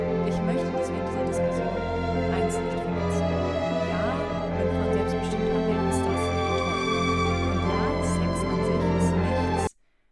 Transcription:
Already playing: F1 F2 C4 G4 A4 C5
0.11 F4 A4
0.15 A4
0.31 G4 C5
0.35 G4
0.50 F4 A4
0.54 C4 F4
0.72 G4 C5
0.93 F4 A4
1.13 F2 G4 C5
1.21 C4
1.25 F4
1.30 A#4 C5 F5
1.35 F2 C5
1.56 F4 A#4
1.74 A#4 C5
1.93 F4 A#4
2.14 C4 A4 C5
2.33 F4 A#4
2.53 A#4 C5
2.74 F2 F4 A#4
2.79 B3
2.84 D4
2.89 F2 G#4 E5
2.94 B4 D5
3.12 D4 G#4 E5
3.32 F#4 G#4 B4 D5
3.51 D4 G#4 E5
3.69 B3 G#4 B4 D5
3.89 D4 G#4 E5
4.10 G#4 B4 D5
4.30 F2 D4 G#4 E5
4.37 A3
4.41 C4
4.46 A4 C5
4.51 F2 G4 C5
4.71 C4 A4 E5
4.90 G4 A4 C5 G5
5.11 C4 A4 E5
5.30 A3 G4 A4 C5
5.49 C4 A4 E5
5.69 G4 A4 C5 A5
5.90 F2 C4 A4 E5
5.97 A3
6.02 C4
6.06 F1 F2 F4 G4 C5
6.11 F2 A4 D6
6.31 C4 G4 A4
6.49 F4 G4 C5
6.69 C4 G4 A4
6.86 A3 F4 A4 C5
7.06 C4 G4 A4
7.24 F4 G4 C5
7.45 F2 C4 G4 A4
7.50 G3
7.55 D4
7.59 E4
7.64 F2 D4 A4 D5 C6
7.83 D4 E4 C5
8.02 D4 E4 G4 D5
8.22 D4 E4 C5
8.41 G3 D4 A4 D5
8.60 D4 E4 C5
8.80 D4 E4 A#4 D5 A#5
8.98 F2 D4 C5
9.02 G3 E4
9.09 C4
9.13 F2 G4
9.18 F4 C5 A5
9.37 C4 G4 A4
9.55 F4 G4 A4 C5

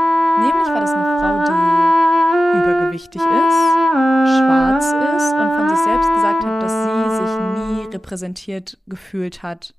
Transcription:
Already playing: E4
0.66 D4
1.50 E4
2.33 F4
3.15 E4
3.96 C4
4.77 D4
5.59 E4
6.42 A3

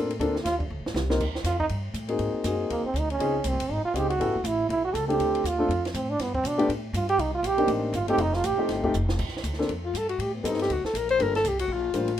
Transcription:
Already playing: A2
0.11 ride
0.19 D2 A#3 C4 D4 F4 A4, ride
0.36 snare
0.44 D#2 F4, snare, hi-hat pedal, ride
0.58 D4, kick
0.70 D2
0.79 A#1
0.86 A1, snare
0.94 C2, snare, hi-hat pedal
1.10 A#3 C4 D#4 F4 A#4, snare
1.20 D#2, kick, crash
1.35 snare
1.44 F2 F4, snare, hi-hat pedal, ride
1.60 D#4, kick
1.69 G2, ride
1.94 A2, hi-hat pedal, ride
2.08 A#3 C4 D#4 F#4 G#4, ride
2.19 G#2, ride
2.34 muted upright bass stroke
2.44 F#2 A#3 C4 D#4 F#4 G#4, hi-hat pedal, ride
2.70 D#2 A#3, ride
2.84 C4, muted upright bass stroke
2.94 D2, hi-hat pedal, ride
2.99 D#4
3.10 C#4, ride
3.19 C#2 C4 C#4 D#4 F4 G#4, ride
3.44 C2 C4, hi-hat pedal, ride
3.53 G#1
3.60 F1, ride
3.69 G#1 D#4
3.84 F4, muted upright bass stroke
3.94 C#2 C4 C#4 D#4 F4 G#4, hi-hat pedal, ride
3.98 G4
4.10 F#4, ride
4.18 A1 B3 C#4 E4 G4 A4, ride
4.27 G1
4.35 E1
4.44 A1 E4, hi-hat pedal, ride
4.69 B1 E4, ride
4.85 F#4
4.94 C#2 A4, hi-hat pedal, ride
5.08 A3 C4 D4 F4 G4 A4, ride
5.19 D2, ride
5.35 ride
5.44 D#2 F4, hi-hat pedal, ride
5.58 A3 C4 D4 F4 A4
5.69 F2, ride
5.85 snare, ride
5.94 A2 C4, hi-hat pedal, ride
6.10 D4
6.19 G2 B3, snare, ride
6.34 C4, kick
6.44 B2 D4, hi-hat pedal, ride
6.57 A3 B3 D4 F4 G4, ride
6.69 A2, ride
6.93 G2 F4, hi-hat pedal, ride
7.09 G4, ride
7.18 C2 D#4, ride
7.35 F4
7.43 A#1 G4, hi-hat pedal, ride
7.57 A#3 C4 D4 D#4 G4, ride
7.67 A1, ride
7.93 G1 F4, hi-hat pedal, ride
8.08 A3 C4 D#4 F4 G4 A4, ride
8.18 F1 D#4, ride
8.33 F4, snare
8.44 A1 G4, hi-hat pedal, ride
8.58 A3 C4 D#4 F4 G4, muted upright bass stroke
8.69 G1, snare, ride
8.83 A3 C4 D#4 F4 G4, kick
8.94 F1, hi-hat pedal
9.09 snare
9.19 A#1, kick, crash
9.28 snare
9.37 snare
9.43 D2, hi-hat pedal, ride
9.53 snare
9.58 A#3 C4 D4 F4 A4, snare
9.69 F2, ride
9.85 F4
9.94 G2, hi-hat pedal, ride
9.98 A4
10.09 F#4, ride
10.19 A2 G4, ride
10.34 B3
10.43 G2 B3 C4 D#4 G4 A4, hi-hat pedal, ride
10.54 snare
10.59 G4, snare, ride
10.70 D2 F#4, ride
10.84 A4, muted upright bass stroke, snare
10.93 A#1 A#4, hi-hat pedal, ride
11.09 C5, ride
11.19 G1 G3 A#3 D4 F4 A4 A#4, ride
11.35 A4, snare, ride
11.44 C2, hi-hat pedal, ride
11.48 G4
11.59 F#4, ride
11.68 A#1
11.73 F4
11.93 A1 G3 A#3 D4 F4 C5, hi-hat pedal, ride
12.08 ride

